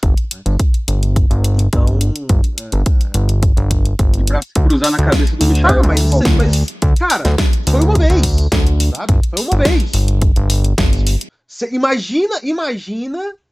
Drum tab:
HH |xxxxxxxxxxxxxxxx|xxxxxxxxxxxxxxxx|xxoxxxoxxxoxxxox|xxoxxxoxxxoxxxox|
SD |----------------|----------------|----o-------o---|---oo-------o---|
BD |o---o---o---o---|o---o---o-o-o---|o---o---o---o---|o---o---o-o-o---|

HH |xxoxxxoxxxoxxxox|
SD |----o-------o---|
BD |o---o---o---o---|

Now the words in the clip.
Né? Então. É, é... E pra cruzar na cabeça do Michel. Ah, mas, isso, mas, cara, foi uma vez. Sabe? Foi uma vez. Cê, imagina, imagina